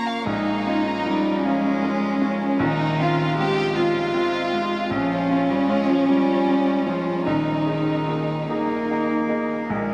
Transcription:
Already playing: upright piano F3 C#4 F4, cello A#3
0.06 violin section F5
0.25 upright piano A#1, cello G#3, violin section D#4, harp A#4
0.47 harp F5
0.66 upright piano C#4 F4, harp C#5
0.86 harp F5
1.06 upright piano F3 C#4 F4, cello G3, harp A#4
1.26 harp C#5
1.44 upright piano F3 C#4 F4, cello G#3, violin section C#4, harp F5
1.65 harp C#5
1.82 upright piano C#4 F4, harp A#4
2.21 upright piano F3 C#4 F4, harp C#5
2.42 harp C#5
2.59 upright piano A#1, cello D#3, violin section D#4, harp F4
2.80 harp C5
2.99 upright piano C4 F4, violin section F4
3.19 harp C5
3.38 upright piano G#3 C4 F4, harp F4, violin section G4
3.74 upright piano G#3 C4 F4, violin section F4, harp C5
4.14 upright piano C4 F4, harp F4
4.35 harp D#5
4.53 upright piano G#3 C4 F4
4.90 upright piano A#1, cello F3, violin section C#4, harp C#4
5.30 upright piano C#4 F4, harp F4
5.50 cello G3
5.68 upright piano G#3 C#4 F4, cello G#3, harp C#4
5.89 cello F3, harp F4
6.08 upright piano F3 C#4 F4, cello G3
6.27 harp F4
6.47 harp C#4, upright piano C#4 F4
6.67 harp C#5
6.86 cello F3, upright piano G#3 C#4 F4, harp F4
7.06 harp F4
7.25 upright piano A#1, cello D#3, harp D#4, violin section D#4
7.47 harp A#4
7.65 upright piano D#4 G#4
7.88 harp A#4
8.08 upright piano A#3 D#4 G#4, harp D#4
8.49 upright piano A#3 D#4 G#4, cello A#3, harp A#4
8.90 harp D#4, upright piano D#4 G#4
9.11 harp D#5
9.28 upright piano A#3 D#4 G#4
9.69 upright piano A#1, cello G#3, harp A#4
9.90 harp F5

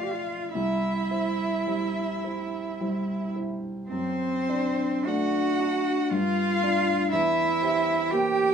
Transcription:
Already playing: grand piano A3, violin F5
0.00 grand piano F4 D5, cello G4
0.11 cello F4
0.52 grand piano C2, cello E4, violin E5
1.10 grand piano E4 C5
1.67 grand piano G3 E4 C5
2.24 grand piano E4 C5
2.81 grand piano G3 E4 C5
3.36 grand piano E4 C5
3.89 grand piano F#2, cello C4, violin C5
4.49 grand piano D4 D5
5.05 grand piano A3 D4 D5, cello F#4, violin F#5
5.59 grand piano D4 D5
6.10 grand piano G2, cello F4, violin F5
6.63 grand piano D4 D5
7.11 grand piano E2, cello E4, violin E5
7.62 grand piano G4 C5
8.11 grand piano A#3 G4 C5, cello G4, violin G5

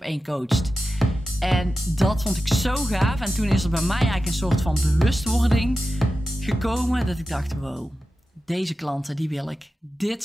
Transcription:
0.51 sub bass G#1, kick
0.76 open hi-hat
1.01 kick
1.26 sub bass G#1, open hi-hat
1.51 kick
1.76 open hi-hat
2.01 kick
2.26 open hi-hat
2.51 sub bass G#1, kick
2.76 open hi-hat
3.01 kick
3.26 sub bass G#1, open hi-hat
3.51 kick
3.77 open hi-hat
4.01 kick
4.26 open hi-hat
4.51 sub bass C#2, kick
4.76 open hi-hat
5.01 kick
5.26 sub bass C#2, open hi-hat
5.51 sub bass G#1, kick
5.76 open hi-hat
6.01 kick
6.26 open hi-hat
6.51 sub bass C#2, kick
6.76 open hi-hat
7.01 kick
7.26 sub bass C#2, open hi-hat
7.51 kick
7.76 open hi-hat
8.01 kick
8.26 open hi-hat

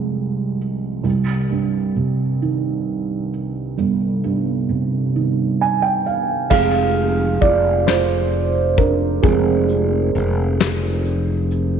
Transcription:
Already playing: felt piano C2 C3 F3 G#3
1.03 felt piano C2
1.50 felt piano G2
1.96 felt piano C3
2.42 felt piano D#3
3.77 felt piano G1
4.24 felt piano G2
4.69 felt piano C3
5.16 felt piano D#3
5.61 felt piano G#5
5.82 felt piano G5
6.06 felt piano F5
6.50 fretless electric bass F1, felt piano F3 G#3 C4 G#4 F5, kick, crash
6.96 closed hi-hat
7.41 fretless electric bass F1, felt piano F4 D5, kick, closed hi-hat
7.87 felt piano F4 C5, snare, closed hi-hat
8.32 closed hi-hat
8.78 felt piano D4 A#4, kick, closed hi-hat
9.23 fretless electric bass F1, felt piano F3 G#3 C4 G#4, kick, closed hi-hat
9.69 closed hi-hat
10.15 fretless electric bass F1, closed hi-hat
10.60 snare, closed hi-hat
11.05 closed hi-hat
11.51 closed hi-hat

